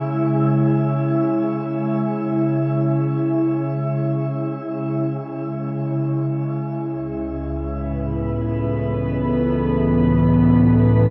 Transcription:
Already playing: ambient pad C#3 G#3 E4
0.06 synth drone C#3 G#3
6.91 ambient pad C#2
7.45 ambient pad B4
7.72 ambient pad A2
7.89 ambient pad B3
8.43 ambient pad E3

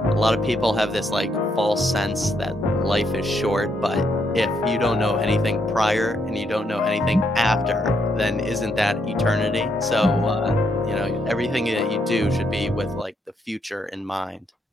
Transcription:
Already playing: analog synth pad D#3 F3 G#3 A#3
0.03 double bass G#1, reed electric piano G#3 D#4 F4 A#4, analog synth pad D#4
0.08 reed electric piano C5
0.92 double bass F1
1.34 reed electric piano G#3 D#4 F4 A#4 D#5
1.79 double bass F1
2.22 double bass G1
2.63 double bass F#1, analog synth pad C#3 F#3 G#3 G#4, reed electric piano F#3 C#4 F4 G#4 A#4
2.67 reed electric piano C5
3.53 double bass F1
3.94 double bass F1, reed electric piano F#3 C#4 F4 G#4 A#4
3.98 reed electric piano C#5
4.40 reed electric piano A#5
4.63 reed electric piano F#4 D#5 G#5
4.83 double bass A1, reed electric piano G#4 F5 F#5
5.06 reed electric piano F4 C#5
5.25 double bass G#1, analog synth pad F3 G#3 C4 D#4, reed electric piano G#3 D#4 F4 A#4
5.29 reed electric piano C5
6.14 double bass F1
6.79 reed electric piano D#5 C6
7.00 double bass F1, reed electric piano A#5
7.22 reed electric piano C5 G#5
7.44 double bass B1, reed electric piano G#4 F5
7.64 reed electric piano D#5
7.84 double bass A#1, analog synth pad C#3 A#3 C#4, reed electric piano A#3 F4 G#4 C5 C#5
8.75 double bass G#1
9.15 double bass G#1, reed electric piano A#3 F4 G#4 C5
9.19 reed electric piano D5
9.26 reed electric piano D#5
9.61 reed electric piano A#5
9.82 reed electric piano C5 G#5
10.04 double bass A1, reed electric piano G#4 F5
10.27 reed electric piano F4 C#5
10.45 double bass G#1, analog synth pad F3 A#3 D#4, reed electric piano G#3 D#4 F4 A#4
10.50 reed electric piano B4
10.57 reed electric piano C5
11.36 double bass F1
11.77 reed electric piano G#3 D#4 F4 A#4
11.81 reed electric piano C5
12.22 double bass F1
12.66 double bass G1

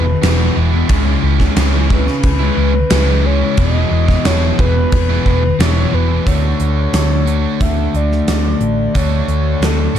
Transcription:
Already playing: picked electric bass E1, soft synth lead B4
0.06 muted overdriven electric guitar stroke, muted distorted electric guitar stroke
0.22 picked electric bass E1, overdriven electric guitar E2 B2 E3 G#3 B3 E4, snare, crash
0.55 picked electric bass E1, distorted electric guitar E2 B2, overdriven electric guitar E3 G#3 B3 E4
0.72 distorted electric guitar B2, overdriven electric guitar E3 G#3 B3 E4
0.89 picked electric bass C#2, overdriven electric guitar C#3 E3 G#3 C#4 E4, kick, crash
1.05 distorted electric guitar G#3 C#4
1.22 picked electric bass C#2, overdriven electric guitar E3 G#3 C#4 E4
1.39 distorted electric guitar G#3 C#4, kick, snare
1.56 picked electric bass C#2, overdriven electric guitar C#3 E3 G#3 C#4 E4, snare, crash
1.89 distorted electric guitar C#3, overdriven electric guitar E3 G#3 C#4 E4, soft synth lead B4, kick
2.07 muted distorted electric guitar stroke, muted overdriven electric guitar stroke, snare
2.23 picked electric bass C#2, kick, crash
2.39 overdriven electric guitar G#3 C#4 E4
2.57 picked electric bass C#2, overdriven electric guitar E3 G#3 C#4 E4
2.74 muted distorted electric guitar stroke, muted overdriven electric guitar stroke
2.90 picked electric bass C#2, overdriven electric guitar C#3 E3 G#3 C#4 E4, snare, crash
3.24 distorted electric guitar C#3, overdriven electric guitar E3 G#3 C#4 E4, soft synth lead C#5
3.41 overdriven electric guitar G#3 C#4 E4
3.57 picked electric bass E1, overdriven electric guitar E2 B2 E3 G#3 B3 E4, soft synth lead D#5, kick, crash
3.75 distorted electric guitar B2 E3
3.91 picked electric bass E1, overdriven electric guitar E3 G#3 B3 E4
4.08 distorted electric guitar E3, kick, snare
4.13 distorted electric guitar B2
4.24 picked electric bass E1, overdriven electric guitar E2 B2 E3 G#3 B3 E4, soft synth lead C#5, snare, crash
4.59 picked electric bass E1, distorted electric guitar E2 B2, overdriven electric guitar E3 G#3 B3 E4, soft synth lead B4, kick
4.76 muted overdriven electric guitar stroke, muted distorted electric guitar stroke
4.92 picked electric bass E1, kick, crash
5.09 distorted electric guitar B2, overdriven electric guitar E3 G#3 B3 E4
5.25 picked electric bass E1, overdriven electric guitar E3 G#3 B3 E4, kick
5.43 muted overdriven electric guitar stroke, muted distorted electric guitar stroke
5.59 picked electric bass E1, overdriven electric guitar E2 B2 E3 G#3 B3 E4, soft synth lead C#5, snare, crash
5.92 picked electric bass E1, distorted electric guitar E2 B2, overdriven electric guitar E3 G#3 B3 E4, soft synth lead B4
5.97 distorted electric guitar E3
6.08 overdriven electric guitar E3 G#3 B3 E4
6.14 distorted electric guitar B2
6.25 picked electric bass D2, overdriven electric guitar D3 A3 D4 F#4, soft synth lead C#5, kick, closed hi-hat
6.60 picked electric bass D2, closed hi-hat
6.93 picked electric bass D2, snare, closed hi-hat
7.26 overdriven electric guitar D3 A3 D4 F#4, closed hi-hat
7.61 picked electric bass D2, soft synth lead E5, kick, closed hi-hat
7.94 picked electric bass D2, soft synth lead D5, closed hi-hat
8.12 snare
8.27 picked electric bass D2, snare, closed hi-hat
8.61 picked electric bass A1, closed hi-hat
8.94 picked electric bass D2, overdriven electric guitar D3 A3 D4 F#4, soft synth lead C#5, kick, closed hi-hat
9.28 picked electric bass D2, closed hi-hat
9.60 picked electric bass D2, soft synth lead A4, snare, closed hi-hat
9.94 picked electric bass A2, overdriven electric guitar F#4

